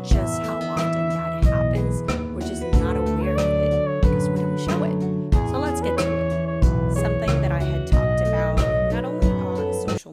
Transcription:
Already playing: nylon-string guitar B2 F#4, steel-string acoustic guitar D#3 B3
0.11 nylon-string guitar E2 E4, fretless electric bass E2, flugelhorn E5, kick, closed hi-hat
0.43 nylon-string guitar A3, closed hi-hat
0.61 nylon-string guitar B3
0.76 nylon-string guitar E3, steel-string acoustic guitar E4, flugelhorn E5, cross-stick, closed hi-hat
1.10 nylon-string guitar E4, closed hi-hat
1.41 fretless electric bass B1, nylon-string guitar B2, kick, closed hi-hat
1.46 flugelhorn D#5
1.75 nylon-string guitar G#4, flugelhorn B4, closed hi-hat
2.08 fretless electric bass D#2, nylon-string guitar B3, cross-stick, closed hi-hat
2.41 nylon-string guitar E4, steel-string acoustic guitar F#4, closed hi-hat
2.61 steel-string acoustic guitar B4
2.73 fretless electric bass D2, nylon-string guitar D3 F#4, flugelhorn A4, kick, closed hi-hat
3.06 nylon-string guitar A3, closed hi-hat
3.22 flugelhorn C#5
3.36 nylon-string guitar F#3, flugelhorn D5, cross-stick, closed hi-hat
3.71 nylon-string guitar F#4, closed hi-hat
3.87 flugelhorn C#5
4.03 fretless electric bass F#2, nylon-string guitar D3, flugelhorn B4, kick, closed hi-hat
4.36 nylon-string guitar F#4, flugelhorn B4, closed hi-hat
4.67 fretless electric bass F#2, nylon-string guitar F#3 A3, cross-stick, closed hi-hat
5.00 nylon-string guitar F#4, closed hi-hat
5.32 fretless electric bass E2, nylon-string guitar E2 E4, steel-string acoustic guitar G#4, flugelhorn G#4, kick, closed hi-hat
5.66 nylon-string guitar C#4, closed hi-hat
5.82 flugelhorn B4
5.97 nylon-string guitar E3, flugelhorn C#5, cross-stick, closed hi-hat
6.30 nylon-string guitar E4, closed hi-hat
6.47 flugelhorn C#5
6.62 fretless electric bass B1, nylon-string guitar B2, flugelhorn B4, kick, closed hi-hat
6.95 nylon-string guitar G#4, flugelhorn C#5, closed hi-hat
7.26 fretless electric bass C#2, nylon-string guitar E3 C#4, cross-stick, closed hi-hat
7.60 nylon-string guitar E4, steel-string acoustic guitar F#4, closed hi-hat
7.92 fretless electric bass B1, nylon-string guitar B2 D#4, flugelhorn D#5, kick, closed hi-hat
8.25 nylon-string guitar A3, closed hi-hat
8.57 nylon-string guitar F#3, flugelhorn D#5, kick, cross-stick, closed hi-hat
8.90 nylon-string guitar D#4, flugelhorn B4, closed hi-hat
9.22 fretless electric bass F#2, nylon-string guitar F#2, steel-string acoustic guitar B3, kick, closed hi-hat
9.55 nylon-string guitar A4, closed hi-hat
9.87 fretless electric bass G#2, nylon-string guitar F#3, cross-stick, closed hi-hat

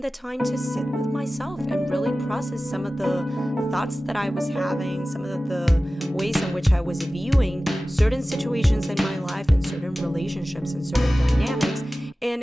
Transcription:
0.40 tine electric piano D3 A3 B3 C#4, upright piano B3 B4
0.75 tine electric piano D3 A3 B3 C#4
0.93 upright piano A3 A4
1.57 tine electric piano D3 A3 B3 C#4
1.71 upright piano D4 D5
1.91 upright piano C#4 C#5
2.06 tine electric piano D3 A3 B3 C#4, upright piano B3 B4
2.70 tine electric piano D3 A3 B3 C#4
3.04 tine electric piano D3 A3 B3 C#4, upright piano B3 B4
3.36 tine electric piano D3 A3 B3 C#4
3.57 upright piano A3 A4
4.21 tine electric piano D3 A3 B3 C#4
4.37 upright piano D4 D5
4.55 upright piano C#4 C#5
4.69 tine electric piano D3 A3 B3 C#4, upright piano B3 B4
5.33 tine electric piano D3 A3 B3 C#4
5.67 tine electric piano D3 E3 F#3 C#4, kick, closed hi-hat
6.00 tine electric piano D3 E3 F#3 C#4, closed hi-hat
6.19 closed hi-hat
6.34 snare, closed hi-hat
6.65 kick, closed hi-hat
6.84 tine electric piano D3 E3 F#3 C#4
7.00 closed hi-hat
7.32 tine electric piano D3 E3 F#3 C#4, kick, closed hi-hat
7.66 snare, closed hi-hat
7.98 tine electric piano D3 E3 F#3 C#4, kick, closed hi-hat
8.31 tine electric piano D3 E3 F#3 C#4, closed hi-hat
8.64 tine electric piano D3 E3 F#3 C#4, kick, closed hi-hat
8.83 closed hi-hat
8.97 snare, closed hi-hat
9.29 closed hi-hat
9.49 tine electric piano D3 E3 F#3 C#4, kick
9.64 snare, closed hi-hat
9.96 tine electric piano D3 E3 F#3 C#4, closed hi-hat
10.61 tine electric piano D3 E3 F#3 C#4
10.94 fingered electric bass B1, tine electric piano D3 A3 B3 C#4, upright piano B3 B4, closed hi-hat, crash
11.29 tine electric piano D3 A3 B3 C#4, closed hi-hat
11.47 upright piano A3 A4, closed hi-hat
11.61 snare, closed hi-hat
11.92 closed hi-hat

